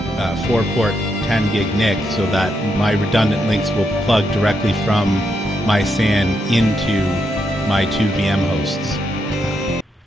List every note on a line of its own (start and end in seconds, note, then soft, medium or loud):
0.00 0.41 G3 medium
0.00 0.40 C4 medium
0.00 0.44 C4 medium
0.00 0.44 E4 medium
0.00 0.45 G5 loud
0.05 0.42 E1 medium
0.05 0.41 E3 medium
0.05 0.42 G3 medium
0.05 0.42 C4 loud
0.05 0.42 E4 medium
0.05 0.44 E5 medium
0.43 0.69 G1 loud
0.43 1.20 G2 medium
0.43 1.20 D3 medium
0.43 1.21 G3 medium
0.43 1.21 A#3 loud
0.43 9.65 D4 medium
0.43 1.22 D4 loud
0.43 6.56 F4 medium
0.43 9.65 G4 medium
0.43 6.56 A#4 medium
0.43 1.21 A#4 medium
0.43 2.01 F5 loud
0.83 1.08 G1 medium
0.83 1.98 A#3 medium
1.21 1.46 G1 medium
1.21 1.59 G2 medium
1.21 1.58 D3 medium
1.21 1.60 G3 medium
1.21 1.60 A#3 medium
1.21 1.60 D4 loud
1.21 3.16 G4 medium
1.21 1.58 D5 medium
1.59 1.84 D2 medium
1.59 1.97 G2 medium
1.59 1.97 D3 medium
1.59 1.98 G3 loud
1.59 1.98 A#3 medium
1.59 1.99 D4 medium
1.59 2.37 D5 medium
1.97 2.47 D2 medium
1.97 2.74 G2 loud
1.97 2.74 D3 medium
1.97 2.75 G3 loud
1.97 2.75 A#3 loud
1.97 2.76 D4 loud
1.97 2.76 E5 loud
2.37 3.12 F3 medium
2.37 3.13 A#4 medium
2.75 3.00 G1 medium
2.75 3.12 G2 medium
2.75 3.12 D3 medium
2.75 3.13 G3 medium
2.75 3.12 A#3 medium
2.75 3.13 D4 loud
3.13 3.38 D2 medium
3.13 3.50 G2 medium
3.13 3.50 D3 medium
3.13 5.06 F3 medium
3.13 3.51 G3 medium
3.13 3.50 A#3 medium
3.13 3.52 D4 medium
3.13 3.52 C5 medium
3.13 4.67 D5 loud
3.51 3.77 G1 loud
3.51 4.27 G2 loud
3.51 4.27 D3 medium
3.51 4.28 G3 loud
3.51 4.28 A#3 loud
3.51 4.29 D4 loud
3.51 3.89 D5 loud
3.90 4.15 G1 medium
3.90 5.04 A#3 medium
3.90 4.29 D5 medium
4.28 4.54 G1 loud
4.28 4.66 G2 medium
4.28 4.65 D3 medium
4.28 4.66 G3 medium
4.28 4.66 A#3 medium
4.28 4.67 D4 loud
4.28 6.22 G4 medium
4.28 4.67 E5 medium
4.65 4.92 G1 medium
4.65 5.04 G2 medium
4.65 5.04 D3 medium
4.65 5.05 G3 loud
4.65 5.05 A#3 loud
4.65 5.05 D4 medium
4.65 5.05 F5 loud
4.65 5.44 F5 medium
5.05 5.31 A#1 loud
5.05 5.81 G2 loud
5.05 5.81 D3 medium
5.05 5.82 G3 loud
5.05 5.82 A#3 loud
5.05 5.82 D4 loud
5.05 5.79 G5 loud
5.44 5.69 G1 medium
5.44 6.20 F3 medium
5.44 5.83 E5 medium
5.82 6.32 C2 loud
5.82 6.20 G2 medium
5.82 6.20 D3 medium
5.82 6.21 G3 medium
5.82 6.21 A#3 loud
5.82 6.21 D4 loud
5.82 6.21 D5 loud
5.82 6.61 G5 loud
6.21 6.57 G2 medium
6.21 6.58 D3 medium
6.21 6.60 F3 medium
6.21 6.58 G3 medium
6.21 6.58 A#3 medium
6.21 6.58 D4 medium
6.21 6.59 C5 medium
6.59 6.85 G1 loud
6.59 7.35 G2 loud
6.59 7.36 C3 loud
6.59 7.35 D3 loud
6.59 7.35 G3 loud
6.59 7.37 C4 loud
6.59 7.36 D4 loud
6.59 7.37 C5 loud
6.59 9.80 C5 medium
6.59 8.16 E5 loud
6.59 9.65 G5 medium
6.98 7.23 G1 loud
6.98 8.12 C4 medium
7.36 7.62 G1 loud
7.36 7.74 G2 medium
7.36 7.74 C3 medium
7.36 7.74 D3 medium
7.36 7.75 G3 medium
7.36 7.76 C4 loud
7.36 7.75 D4 loud
7.36 9.30 G4 medium
7.36 7.74 D5 medium
7.75 8.00 D2 medium
7.75 8.12 G2 medium
7.75 8.12 C3 medium
7.75 8.12 D3 loud
7.75 8.13 G3 loud
7.75 8.13 C4 medium
7.75 8.13 D4 loud
7.75 8.52 D5 medium
8.13 8.64 D2 loud
8.13 8.90 G2 medium
8.13 8.89 C3 loud
8.13 8.90 D3 loud
8.13 8.91 G3 loud
8.13 8.91 C4 loud
8.13 8.91 D4 loud
8.13 8.91 D5 loud
8.52 9.28 G3 medium
8.52 9.30 A#4 medium
8.91 9.16 G1 medium
8.91 9.28 G2 medium
8.91 9.28 C3 loud
8.91 9.29 D3 loud
8.91 9.29 G3 medium
8.91 9.29 C4 medium
8.91 9.30 D4 medium
9.29 9.54 G1 medium
9.29 9.66 G2 medium
9.29 9.66 C3 medium
9.29 9.66 D3 medium
9.29 9.66 G3 medium
9.29 9.66 C4 medium
9.29 9.67 D4 medium
9.29 9.68 C5 medium
9.29 9.80 C5 loud
9.67 9.80 F1 loud
9.67 9.80 F2 medium
9.67 9.80 C3 loud
9.67 9.80 F3 loud
9.67 9.80 A3 loud
9.67 9.80 C4 loud
9.67 9.80 F4 medium
9.67 9.80 A4 medium
9.67 9.80 D5 loud
9.67 9.80 A5 loud